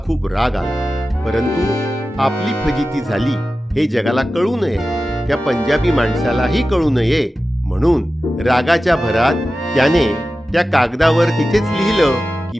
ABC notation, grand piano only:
X:1
M:4/4
L:1/8
Q:"Swing" 1/4=115
K:F
V:1 name="Grand piano"
z4 z [A,CDFG]3 | z6 z [B,CDFA]- | [B,CDFA]2 z4 z [G,C_EBd]- | [G,C_EBd]2 z4 z [B,CD^EA]- |
[B,CD^EA]2 z [B,CDFA] z4 | z3 [_A,C_E=EB] z4 |]